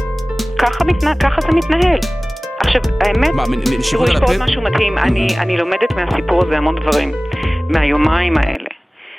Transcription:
Already playing: 808-style bass F1, harp A4 D5 E5
0.00 harp C5
0.19 closed hi-hat
0.29 harp A4
0.39 snare, closed hi-hat
0.60 harp B4, closed hi-hat
0.66 closed hi-hat
0.73 closed hi-hat
0.80 808-style bass F1, harp C5, kick, closed hi-hat
0.90 808-style bass C2, kick
1.00 open hi-hat
1.21 808-style bass D1, harp D5, kick, closed hi-hat
1.41 harp C5, closed hi-hat
1.51 808-style bass A1, kick
1.62 harp D5, closed hi-hat
1.82 808-style bass D1, kick, closed hi-hat
1.92 harp E5
2.03 harp D5, snare, closed hi-hat
2.23 harp D5, closed hi-hat
2.30 closed hi-hat
2.37 closed hi-hat
2.43 harp C5, closed hi-hat
2.64 808-style bass D1, harp B4, kick, closed hi-hat
2.84 808-style bass D1, harp A4, kick, closed hi-hat
3.04 harp B4, closed hi-hat
3.15 808-style bass D1, kick
3.25 harp C5, closed hi-hat
3.45 closed hi-hat
3.56 harp A4
3.66 harp B4, snare, closed hi-hat
3.86 harp C5, closed hi-hat
4.07 808-style bass D2, harp D5, kick, closed hi-hat
4.17 808-style bass D1, kick
4.27 open hi-hat
4.47 808-style bass A1, harp A4, kick
4.68 808-style bass C3, harp C5
4.78 808-style bass A1, kick
4.88 harp D5
5.09 808-style bass A2, kick
5.19 harp E5
5.29 harp D5, snare
5.49 harp D5
5.70 harp C5
5.90 808-style bass A1, harp B4, kick
6.10 808-style bass A1, harp A4, kick
6.31 harp B4
6.41 808-style bass A1, kick
6.51 harp C5
6.82 harp A4
6.92 snare
7.13 harp B4
7.33 808-style bass A1, harp C5, kick
7.43 808-style bass E2, kick
7.74 808-style bass G1, harp B4, kick
7.94 harp C5
8.05 808-style bass D2, kick
8.15 harp D5
8.35 808-style bass G1, kick
8.45 harp E5

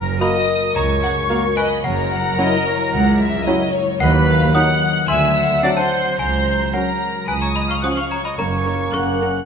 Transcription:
Already playing: double bass section F#1, cello section F#2, harp F#2 C#3 C#4, flute section A#4, oboe A#4, xylophone F#5, violin section A#5
0.02 harp F#4
0.20 viola section A#3 F#4, bassoon A#3, french horn section A#3 F#4, clarinet F#4, harp A#4, flute section D#5, oboe D#5, xylophone B5, violin section D#6
0.39 harp F#4
0.57 harp A#3
0.75 double bass section C#2, cello section C#2, harp F#2, flute section C#5, oboe C#5, xylophone A#5, violin section A#5 C#6
0.94 harp C#3
1.03 violin section F#5
1.12 harp F#4
1.30 bassoon A#3, viola section A#3 F#4, french horn section A#3 F#4, clarinet F#4, harp A#4, violin section F5
1.48 harp F#4
1.55 flute section B4, oboe B4, violin section D#5 B5, xylophone G#5
1.67 harp A#3
1.84 double bass section F#1, cello section F#2, harp F#2, flute section A#4, oboe A#4, violin section C#5 A#5, xylophone F#5
2.03 harp C#3
2.12 violin section F#5
2.21 harp E4
2.38 bassoon F#3, french horn section F#3 E4, viola section C#4 F#4, clarinet E4, harp F#4, violin section D#5
2.57 harp E4
2.68 violin section C#5
2.75 harp F#3
2.93 cello section C#2, double bass section C#2, harp F#2, violin section F#5
3.12 harp C#3
3.21 violin section E5
3.47 bassoon F#3, french horn section F#3 E4, viola section C#4 F#4, clarinet E4, violin section D#5
3.66 harp E4
3.73 violin section C#5
3.84 harp F#3
4.00 double bass section D#2, cello section D#2, harp D#3, flute section B4, oboe B4, violin section D#5 B5, xylophone F#5
4.20 harp F#3
4.28 violin section F5
4.38 harp F#4
4.54 bassoon F#3, french horn section F#3 D#4, clarinet D#4, viola section D#4 F#4, harp D#5, flute section F#5, oboe F#5, violin section F#5 F#6, xylophone D#6
4.73 harp F#4
4.92 harp D#4
5.08 double bass section D2, cello section D2, harp D3, oboe E5, flute section E5, violin section G#5 E6, xylophone C6
5.28 harp F#3
5.37 violin section F#5
5.46 harp F#4
5.63 french horn section F#3 D4, bassoon F#3, viola section C4 F#4, clarinet D4, oboe D5, flute section D5, xylophone F#5, violin section D6
5.77 oboe C5, flute section C5, xylophone A5, violin section C6
5.82 harp F#4
6.00 harp C4
6.18 cello section C#2, double bass section C#2, harp C#3, flute section C5, oboe C5, xylophone G#5, violin section A#5 C6
6.37 harp F#3
6.55 harp F#4
6.73 bassoon F#3, french horn section F#3 C#4, clarinet C#4, viola section C#4 F#4, flute section A#4, oboe A#4, harp C#5, xylophone F#5, violin section A#5
6.91 harp F#4
7.11 harp C#4
7.28 cello section C#2, double bass section C#2, harp C#3, oboe B4, flute section B4, xylophone G#5, violin section B5 D#6
7.41 oboe C#5, flute section C#5, xylophone A#5, violin section C#6
7.47 harp G#3
7.55 oboe D#5, flute section D#5, xylophone B5, violin section D#6
7.65 harp F4, oboe F5
7.70 flute section F5, xylophone C#6, violin section F6
7.82 bassoon F3, french horn section F3 C#4, clarinet C#4, viola section C#4 F4, harp C#5, oboe F#5, flute section F#5, violin section C#6 F#6, xylophone D#6
7.95 oboe F5, flute section F5, xylophone C#6, violin section F6
8.03 harp G#4
8.10 oboe C#5, flute section C#5, xylophone A#5, violin section C#6
8.21 harp F4, oboe D#5
8.25 flute section D#5, xylophone B5, violin section D#6
8.38 double bass section F#1, harp F#2, cello section F#2, bassoon A#3, clarinet C#4, viola section C#4 A#4, oboe C#5, flute section C#5, xylophone A#5, violin section C#6
8.57 harp C#3
8.65 viola section C#4 A#4
8.76 harp C#4
8.93 double bass section F#1, cello section F#2, french horn section A#3 C#4, viola section C#4 A#4, harp A#4, oboe F#5, flute section F#5, xylophone C#6, violin section F#6
9.13 harp F#4
9.20 viola section C#4 A#4
9.31 harp C#4

